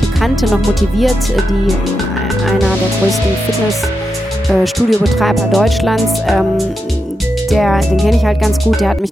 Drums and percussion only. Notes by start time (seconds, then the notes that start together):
0.03 open hi-hat, cabasa
0.16 kick, open hi-hat, cabasa
0.46 open hi-hat, cabasa
0.64 open hi-hat, cabasa
0.77 kick, open hi-hat, cabasa
1.08 open hi-hat, cabasa
1.25 open hi-hat, cabasa
1.38 cross-stick, open hi-hat, cabasa
1.69 open hi-hat, cabasa
1.86 open hi-hat, cabasa
1.99 cross-stick, open hi-hat, cabasa
2.17 cross-stick
2.30 cross-stick, open hi-hat, cabasa
2.39 open hi-hat
2.48 cross-stick, open hi-hat, cabasa
2.61 kick, open hi-hat, cabasa
2.92 cabasa
3.09 open hi-hat, cabasa
3.22 kick, open hi-hat, cabasa
3.53 open hi-hat, cabasa
3.70 open hi-hat, cabasa
3.83 kick, cross-stick, open hi-hat, cabasa
4.15 cabasa
4.31 open hi-hat, cabasa
4.44 kick, open hi-hat, cabasa
4.75 open hi-hat, cabasa
4.93 open hi-hat, cabasa
5.06 kick, open hi-hat, cabasa
5.37 cabasa
5.54 open hi-hat, cabasa
5.67 kick, open hi-hat, cabasa
5.98 open hi-hat, cabasa
6.15 open hi-hat, cabasa
6.28 kick, cross-stick, open hi-hat, cabasa
6.60 cabasa
6.76 open hi-hat, cabasa
6.89 kick, open hi-hat, cabasa
7.20 open hi-hat, cabasa
7.37 open hi-hat, cabasa
7.51 kick, open hi-hat, cabasa
7.82 cabasa
7.99 open hi-hat, cabasa
8.12 kick, open hi-hat, cabasa
8.43 open hi-hat, cabasa
8.60 open hi-hat, cabasa
8.73 kick, cross-stick, open hi-hat, cabasa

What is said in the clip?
Bekannte noch motiviert, die äh, einer der größten Fitnessstudiobetreiber äh, Deutschlands, ähm, der, den kenne ich halt ganz gut, der hat mich